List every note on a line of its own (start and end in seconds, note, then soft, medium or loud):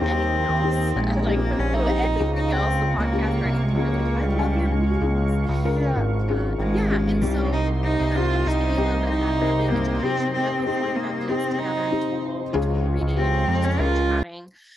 0.00 0.45 D#2 loud
0.00 0.91 D#3 medium
0.00 0.63 C4 medium
0.00 0.98 C4 loud
0.00 0.63 D#4 medium
0.00 2.19 F4 medium
0.00 0.64 G4 medium
0.00 2.16 G4 medium
0.00 2.16 C5 medium
0.00 2.16 D#5 medium
0.00 2.16 A#5 medium
0.49 0.92 D#2 medium
0.63 1.14 C4 medium
0.63 1.14 D#4 medium
0.63 1.14 G4 medium
0.95 1.54 A#1 medium
0.95 1.29 G#3 medium
1.26 1.61 A#3 medium
1.26 1.76 C4 medium
1.26 1.77 D#4 medium
1.26 1.77 G4 medium
1.58 2.17 A#1 medium
1.58 1.75 C#4 medium
1.74 2.35 D#4 medium
1.88 2.20 C4 medium
1.88 2.20 D#4 medium
1.88 2.20 G4 medium
2.18 2.94 C#2 loud
2.18 3.10 C#3 medium
2.18 2.95 G#3 medium
2.18 2.95 F4 medium
2.18 7.17 F4 medium
2.18 2.95 G#4 medium
2.18 7.17 F5 medium
2.18 7.18 C#6 medium
2.36 2.54 D#4 medium
2.52 2.98 C4 medium
2.97 3.42 C#2 loud
2.97 3.65 A#3 medium
3.12 3.64 C#4 medium
3.12 3.64 F4 medium
3.12 3.64 G4 medium
3.45 3.74 C2 medium
3.63 3.79 G#3 medium
3.75 4.97 C#2 loud
3.75 4.27 A#3 medium
3.75 4.26 C#4 medium
3.75 4.27 F4 medium
3.75 4.27 G#4 medium
4.26 4.73 G3 medium
4.38 4.89 C#4 medium
4.38 4.89 F4 medium
4.38 4.90 G#5 medium
4.71 5.61 C#3 medium
4.71 5.65 G#3 medium
5.01 5.45 C#2 loud
5.01 5.52 C#4 medium
5.01 5.52 F4 medium
5.01 5.52 G#4 medium
5.49 5.93 C#2 medium
5.65 6.15 C#4 medium
5.65 6.15 F4 medium
5.65 6.15 A#4 medium
5.96 6.55 G#1 medium
6.28 6.78 C#4 medium
6.28 6.78 F4 medium
6.28 6.78 G#4 medium
6.58 7.23 G#1 medium
6.58 7.23 G#3 medium
6.90 7.22 C#4 medium
6.90 7.22 F4 medium
6.90 7.21 G4 medium
7.21 7.96 C2 medium
7.21 8.12 C3 medium
7.21 7.52 G3 medium
7.21 7.97 C4 medium
7.21 7.97 D#4 medium
7.21 12.50 G4 medium
7.21 7.98 G4 medium
7.21 12.50 C5 medium
7.21 12.50 D#5 medium
7.21 12.50 C6 medium
7.53 7.67 D#4 loud
7.84 8.17 D#4 loud
8.00 8.44 C2 medium
8.15 8.66 C4 medium
8.15 8.66 D#4 medium
8.15 8.48 F4 loud
8.15 8.66 G4 medium
8.46 8.76 C2 medium
8.46 9.09 D#4 loud
8.77 9.99 C2 loud
8.77 9.28 C4 medium
8.77 9.28 D#4 medium
8.77 9.29 G4 medium
9.10 9.72 D#4 loud
9.41 9.91 C4 medium
9.41 9.91 D#4 medium
9.41 9.92 A#4 medium
9.71 10.62 C3 medium
9.71 10.04 A#3 medium
10.02 10.33 C4 loud
10.02 10.54 C4 medium
10.02 10.54 D#4 medium
10.02 10.54 G4 medium
10.33 10.63 C4 medium
10.65 10.97 C4 medium
10.65 11.17 C4 medium
10.65 11.17 D#4 medium
10.65 11.17 G4 medium
10.95 11.30 A#3 medium
11.28 11.60 C4 medium
11.28 11.79 C4 medium
11.28 11.79 D#4 medium
11.28 11.79 G4 medium
11.59 12.22 D#4 medium
11.91 12.41 C4 medium
11.91 12.42 D#4 medium
11.91 12.42 G4 medium
12.53 12.98 C#2 medium
12.53 13.43 C#3 medium
12.53 14.23 G#3 medium
12.53 13.04 C#4 loud
12.53 13.04 F4 loud
12.53 13.04 G#4 loud
12.53 14.23 F5 medium
12.53 14.23 C#6 medium
13.01 13.45 C#2 medium
13.16 13.67 G#3 medium
13.16 13.65 C4 loud
13.16 13.67 F4 medium
13.16 13.67 G4 medium
13.48 13.77 F2 medium
13.64 13.81 C#4 medium
13.79 14.23 C#2 loud
13.79 14.23 C#4 medium
13.79 14.23 F4 medium
13.79 14.23 F4 loud
13.79 14.23 A#4 medium